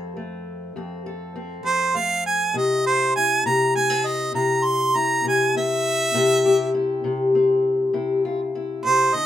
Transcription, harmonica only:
1.66 1.98 C5 loud
1.97 2.26 F5 medium
2.26 2.59 G#5 medium
2.57 2.86 D#5 medium
2.86 3.15 C5 medium
3.16 3.45 G#5 medium
3.46 3.75 A#5 medium
3.75 4.08 G#5 medium
4.06 4.34 D#5 medium
4.35 4.67 A#5 medium
4.65 4.99 C6 medium
4.97 5.25 A#5 medium
5.28 5.56 G#5 medium
5.57 6.72 E5 loud
8.85 9.17 C5 loud
9.15 9.26 D#5 loud

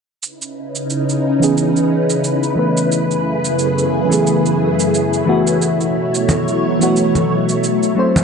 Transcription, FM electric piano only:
1.40 2.53 E3 medium
1.40 2.54 B3 medium
1.40 2.54 C#4 medium
1.44 2.55 G#4 medium
2.55 4.06 E3 medium
2.55 4.07 A3 medium
2.55 4.07 B3 medium
2.55 4.08 B4 medium
4.09 5.23 E3 medium
4.09 5.23 A3 medium
4.09 5.24 B3 medium
4.09 5.25 G#4 medium
5.26 6.76 E3 medium
5.26 6.77 A3 medium
5.26 6.77 B3 medium
5.26 6.78 F#4 medium
6.79 7.93 E3 medium
6.79 7.93 A3 medium
6.79 7.94 B3 medium
6.79 7.95 F#4 loud
7.95 8.23 F#3 medium
7.95 8.23 A3 medium
7.95 8.23 C4 medium
7.99 8.23 C5 medium

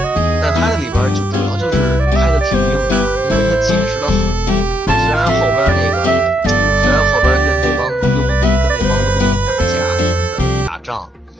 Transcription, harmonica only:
0.00 0.19 F#4 medium
0.17 0.59 G#4 medium
0.57 0.94 E4 medium
0.93 1.32 G4 medium
1.32 1.40 G#3 soft
1.32 1.41 C#4 soft
1.32 1.70 F4 medium
1.72 2.04 E4 medium
2.06 2.13 F#4 medium
2.12 2.90 G4 medium
2.91 2.97 B3 medium
2.91 3.00 E4 medium
2.91 3.28 G4 loud
3.30 3.37 A3 medium
3.30 3.39 C#4 medium
3.30 3.67 E4 medium
3.70 4.51 A4 medium
4.49 4.87 G4 loud
4.87 4.94 G#3 medium
4.87 4.95 C#4 medium
4.87 5.24 F4 medium
5.28 6.28 G4 medium
6.45 7.20 A4 loud
7.23 7.83 G4 medium
8.01 9.61 B4 loud
9.59 10.40 A4 loud
10.39 10.68 G4 medium

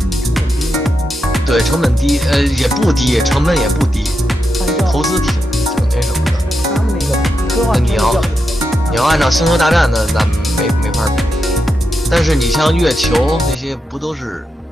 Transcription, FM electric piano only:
0.74 1.08 D#3 medium
0.74 1.08 C#4 medium
0.74 1.08 D#4 medium
0.74 1.08 F#4 medium
0.74 1.08 A#4 loud
1.23 1.45 D#3 loud
1.23 1.45 C#4 medium
1.23 1.45 D#4 medium
1.23 1.45 F#4 medium
1.23 1.45 C#5 loud
1.48 1.58 D#3 medium
1.48 1.58 C#4 medium
1.48 1.58 D#4 medium
1.48 1.58 F#4 medium
1.48 1.58 C#5 medium
1.60 1.75 C#4 medium
1.60 1.75 D#4 medium
1.60 1.75 F#4 medium
1.60 1.75 A#4 medium
2.71 3.04 C#3 medium
2.71 3.04 C#4 medium
2.71 3.04 F#4 medium
2.71 3.04 G#4 medium
2.71 3.04 B4 loud
3.20 3.42 C#3 medium
3.20 3.42 C#4 medium
3.20 3.42 F#4 medium
3.20 3.42 G#4 medium
3.20 3.42 C#5 loud
3.45 3.55 F#3 medium
3.45 3.55 C#4 medium
3.45 3.55 F#4 medium
3.45 3.55 G#4 medium
3.45 3.55 C#5 medium
3.56 3.72 F#3 medium
3.56 3.72 C#4 medium
3.56 3.72 F4 medium
3.56 3.72 F#4 medium
3.56 3.72 A#4 loud
4.68 5.01 D#3 medium
4.68 5.01 C#4 medium
4.68 5.01 D#4 medium
4.68 5.01 F#4 medium
4.68 5.01 A#4 loud
5.04 5.28 D#3 medium
5.04 5.28 C#4 medium
5.04 5.28 D#4 medium
5.04 5.28 F#4 medium
5.04 5.28 C#5 loud
5.66 5.76 C#4 medium
5.66 5.76 D#4 medium
5.66 5.76 F#4 medium
5.66 5.76 A#4 medium
6.64 6.98 C#3 medium
6.64 6.98 C#4 medium
6.64 6.98 F#4 medium
6.64 6.98 G#4 medium
6.64 6.98 B4 loud
7.14 7.35 C#3 loud
7.14 7.35 C#4 medium
7.14 7.35 F#4 medium
7.14 7.35 G#4 medium
7.14 7.35 C#5 loud
7.38 7.48 F#3 medium
7.38 7.48 C#4 medium
7.38 7.48 F#4 medium
7.38 7.48 G#4 medium
7.38 7.48 C#5 medium
7.50 7.65 F#3 medium
7.50 7.65 C#4 medium
7.50 7.65 F4 medium
7.50 7.65 F#4 medium
7.50 7.65 A#4 medium
8.61 8.95 D#3 medium
8.61 8.95 C#4 medium
8.61 8.95 D#4 medium
8.61 8.95 F#4 medium
8.61 8.95 A#4 loud
9.10 9.32 D#3 loud
9.10 9.32 C#4 medium
9.10 9.32 D#4 medium
9.10 9.32 F#4 medium
9.10 9.32 C#5 loud
9.35 9.45 D#3 medium
9.35 9.45 C#4 medium
9.35 9.45 D#4 medium
9.35 9.45 F#4 medium
9.35 9.45 C#5 medium
9.46 9.62 C#4 medium
9.46 9.62 D#4 medium
9.46 9.62 F#4 medium
9.46 9.62 A#4 loud
10.58 10.91 C#3 medium
10.58 10.91 C#4 medium
10.58 10.91 F#4 medium
10.58 10.91 G#4 medium
10.58 10.91 B4 loud
11.07 11.28 C#3 loud
11.07 11.28 C#4 medium
11.07 11.28 F#4 medium
11.07 11.28 G#4 medium
11.07 11.28 C#5 loud
11.31 11.41 F#3 medium
11.31 11.41 C#4 medium
11.31 11.41 F#4 medium
11.31 11.41 G#4 medium
11.31 11.41 C#5 medium
11.43 11.59 F#3 medium
11.43 11.59 C#4 medium
11.43 11.59 F4 medium
11.43 11.59 F#4 medium
11.43 11.59 A#4 loud
12.54 12.88 D#3 medium
12.54 12.88 C#4 medium
12.54 12.88 D#4 medium
12.54 12.88 F#4 medium
12.54 12.88 A#4 loud
13.04 13.25 D#3 medium
13.04 13.25 C#4 medium
13.04 13.25 D#4 medium
13.04 13.25 F#4 medium
13.04 13.25 C#5 loud
13.28 13.38 D#3 medium
13.28 13.38 C#4 medium
13.28 13.38 D#4 medium
13.28 13.38 F#4 medium
13.28 13.38 C#5 medium
13.40 13.55 C#4 medium
13.40 13.55 D#4 medium
13.40 13.55 F#4 medium
13.40 13.55 A#4 loud

